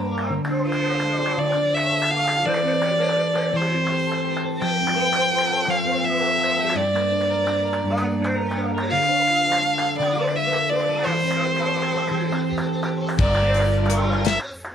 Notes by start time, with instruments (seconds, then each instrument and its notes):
Already playing: clean electric guitar G2 A#3 D4 A#4
0.12 clean electric guitar A#4
0.30 clean electric guitar D3
0.48 clean electric guitar D4
0.65 clean electric guitar F4, violin C5
0.84 clean electric guitar A4
1.02 clean electric guitar F4
1.19 clean electric guitar A4
1.37 clean electric guitar D3, violin D5
1.55 clean electric guitar D4
1.73 clean electric guitar F4, violin E5
1.90 clean electric guitar A4
2.10 clean electric guitar F4, violin F5
2.28 clean electric guitar A4
2.45 clean electric guitar E3, violin D5
2.63 clean electric guitar C4
2.81 clean electric guitar G4
3.00 clean electric guitar A4
3.16 clean electric guitar G4
3.34 clean electric guitar A4
3.53 clean electric guitar E3, violin C5
3.72 clean electric guitar C4
3.90 clean electric guitar G4
4.07 clean electric guitar A4
4.25 clean electric guitar G4
4.43 clean electric guitar A4
4.61 clean electric guitar F3, violin G5
4.80 clean electric guitar C4
4.96 clean electric guitar F4
5.15 clean electric guitar A4
5.31 clean electric guitar F4
5.51 clean electric guitar A4
5.67 clean electric guitar F3, violin F5
5.85 clean electric guitar C4
6.04 clean electric guitar F4, violin E5
6.21 clean electric guitar A4
6.38 clean electric guitar F4
6.56 clean electric guitar A4
6.74 clean electric guitar G2, violin D5
6.94 clean electric guitar A#3
7.11 clean electric guitar D4
7.30 clean electric guitar A#4
7.46 clean electric guitar D4
7.65 clean electric guitar A#4
7.84 clean electric guitar G2
8.01 clean electric guitar A#3
8.20 clean electric guitar D4
8.36 clean electric guitar A#4
8.55 clean electric guitar D4
8.75 clean electric guitar A#4
8.91 clean electric guitar D3, violin F5
9.09 clean electric guitar D4
9.28 clean electric guitar F4
9.45 clean electric guitar A4
9.62 clean electric guitar F4
9.79 clean electric guitar A4
9.98 clean electric guitar D3, violin D5
10.16 clean electric guitar D4
10.35 clean electric guitar F4, violin E5
10.52 clean electric guitar A4
10.70 clean electric guitar F4, violin D5
10.89 clean electric guitar A4
11.06 clean electric guitar E3, violin C5
11.23 clean electric guitar C4
11.42 clean electric guitar G4
11.60 clean electric guitar A4
11.77 clean electric guitar G4
11.95 clean electric guitar A4
12.11 clean electric guitar E3
12.30 clean electric guitar C4
12.49 clean electric guitar G4
12.66 clean electric guitar A4
12.83 clean electric guitar G4
13.02 clean electric guitar A4
13.17 fingered electric bass G1, clean electric guitar G2, string section G3 D4 F4 A#4, violin D5, kick, crash
13.21 clean electric guitar A#4
13.54 clean electric guitar D4, closed hi-hat
13.90 clean electric guitar A#4, closed hi-hat
14.25 clean electric guitar F3, violin E5, snare, closed hi-hat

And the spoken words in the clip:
Yes, Lord.